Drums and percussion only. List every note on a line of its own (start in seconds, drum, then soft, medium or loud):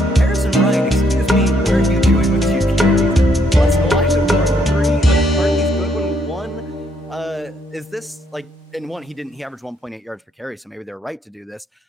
0.16 kick medium
0.16 closed hi-hat medium
0.16 shaker medium
0.35 shaker medium
0.53 closed hi-hat medium
0.53 shaker medium
0.73 shaker soft
0.91 closed hi-hat medium
0.91 shaker soft
1.10 shaker medium
1.29 cross-stick medium
1.29 closed hi-hat medium
1.29 shaker medium
1.46 shaker medium
1.66 closed hi-hat soft
1.66 shaker medium
1.84 shaker soft
2.03 kick loud
2.03 closed hi-hat medium
2.03 shaker medium
2.24 shaker medium
2.42 closed hi-hat medium
2.42 shaker medium
2.61 shaker soft
2.78 cross-stick medium
2.78 closed hi-hat medium
2.78 shaker medium
2.98 shaker medium
3.16 kick loud
3.16 closed hi-hat medium
3.16 shaker medium
3.35 shaker medium
3.52 kick medium
3.52 closed hi-hat medium
3.52 shaker medium
3.72 shaker medium
3.91 cross-stick medium
3.91 closed hi-hat medium
3.91 shaker medium
4.10 shaker medium
4.29 cross-stick medium
4.29 closed hi-hat medium
4.29 shaker medium
4.46 shaker medium
4.66 closed hi-hat soft
4.66 shaker medium
4.84 shaker soft
5.03 kick loud
5.03 crash medium